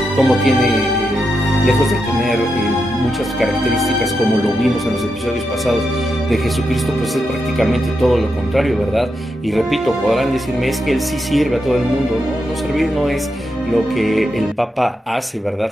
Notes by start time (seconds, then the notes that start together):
Already playing: G1 D4 G4 B5 B6
0.21 D4 G4 G5 G6
1.14 G#1 C4 F4 A#5 A#6
2.06 F1 C4 F4 G#5 G#6
2.54 F4
3.03 G1 C4 D#4 G5 G6
3.55 F4
4.08 F1 B3 D4 G4
4.64 D5 D6
5.19 D#2 C4 G4 D5 D6
6.33 C4 G4 D#5 D#6
9.52 C2 G3 C4 F4 C5 F5
10.50 G3 C4 D#4 D#5 G5
10.99 D#5
11.47 G3 B3 D4 D5 F5
12.19 D#4 D#5
12.44 G5
12.91 D4 D5 F5
13.40 C2 D#3 C4 C5 D#5
14.38 D#3 C4 D#4 C5 D#5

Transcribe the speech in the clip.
cómo tiene, eh, lejos de tener eh, muchas características como lo vimos en los episodios pasados de Jesucristo, pues es prácticamente todo lo contrario, ¿verdad? Y repito, podrán decirme, es que Él sí sirve a todo el mundo. No, no servir no es lo que el Papa hace, ¿verdad?